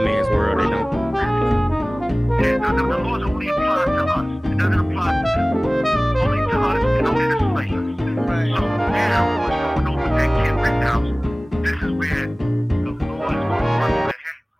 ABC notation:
X:1
M:4/4
L:1/8
Q:"Swing" 1/4=204
K:Bbmix
V:1 name="Trumpet"
^c =c B =A B ^C =E G | A3 E D F z B | c A B c z3 d | e c d e z4 |
z2 g =e f =A c _e | d c (3d e B A B c =A | B3 z4 z | [K:Bb] z8 |
z8 | z8 | z8 | z8 |]
V:2 name="Trumpet section"
z8 | z8 | z8 | z8 |
z8 | z8 | z8 | [K:Bb] z [CF_Ae] [B,FAd] [DABf] [FBd_a] [Adfb]2 [FBda] |
[EB_dg]2 z [_DGBf] [DGBe]3 [=D_ABf]- | [D_ABf]2 z6 | z8 | z [_DGBe] [B,EG_d] [DGBf] [FBd_a] [Gdeb]2 [FBda] |]
V:3 name="Grand piano"
z3 [B,^C=E_G=G] z2 [B,CE_G=G] z | z [B,CDFA] z6 | [A,CDFA] z2 [G,_CDFG]3 z2 | z6 z [=A,CEFG]- |
[=A,CEFG]2 z3 [A,CEFG]3 | z6 z [B,CDEG] | z6 z [B,CDFA] | [K:Bb] z8 |
z8 | z8 | z8 | z8 |]
V:4 name="Trombone section"
z8 | z8 | z8 | z8 |
z8 | z8 | z8 | [K:Bb] z E [F,_A,D] [A,DF] [D,F,A,] [D,F,B,]2 [D,F,A,] |
[B,_DG]2 z F [G,B,E]3 [_A,=DF]- | [_A,DF]2 z6 | z8 | z [G,B,E] [G,B,_D] F _A, [_D,G,B,]2 A, |]
V:5 name="Hollow-body jazz guitar" clef=bass
[=E,B,^CG] z [E,B,CG] z [E,B,CG] z [E,B,CG] z | [B,,F,A,D] z [B,,F,A,D] z [B,,F,A,D] z [B,,F,A,D] z | [D,A,CF] z [D,A,CF] z [G,,F,=B,D] z [G,,F,B,D] z | [C,B,EG] z [C,B,EG] z [C,B,EG] z [C,B,EG] z |
[F,,E,=A,C] z [F,,E,A,C] z [F,,E,A,C] z [F,,E,A,C] z | [B,,F,A,D] z [B,,F,A,D] z [B,,F,A,D] z [B,,F,A,D] z | [C,B,EG] z [C,B,EG] z [F,CE=A] z [F,CEA] z | [K:Bb] [B,,F,_A,D] z [B,,F,A,D] z [B,,F,A,D] z [B,,F,A,D] z |
[E,B,_DG] z [E,B,DG] z [E,B,DG] z [E,B,DG] z | [B,,F,_A,D] z [B,,F,A,D] z [B,,F,A,D] z [B,,F,A,D] z | [F,,E,_A,C] z [F,,E,A,C] z [B,,F,A,D] z [B,,F,A,D] z | [E,B,_DG] z [E,B,DG] z [E,B,DG] z [E,B,DG] z |]
V:6 name="Upright bass" clef=bass
(3=E,, ^C,, B,,, _E,,2 C,,2 =C,,2 | B,,,2 F,,,2 A,,,2 B,,,2 | D,, z C,,2 =B,,,2 D,,2 | C,,2 F,,2 E,,2 G,,2 |
F,,2 (3E,, C,, =A,,, F,,2 C,,2 | B,,,2 G,,,2 A,,,2 B,,, z | C,,2 G,,2 F,,2 =A,,2 | [K:Bb] B,,2 _A,,2 G,,2 F,,2 |
E,,2 _D,,2 B,,,2 G,,,2 | B,,,2 C,,2 D,,2 E,,2 | F,,2 _A,,2 B,,2 F,, z | E,,2 G,,2 B,,2 F,,2 |]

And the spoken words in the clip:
man's world, they don't. Yeah, the, the, the laws only apply to us. It doesn't apply to them. Only to us and only to slay us. Right. So now, what's going on with that kid Rittenhouse? This is where the law is going to work for him.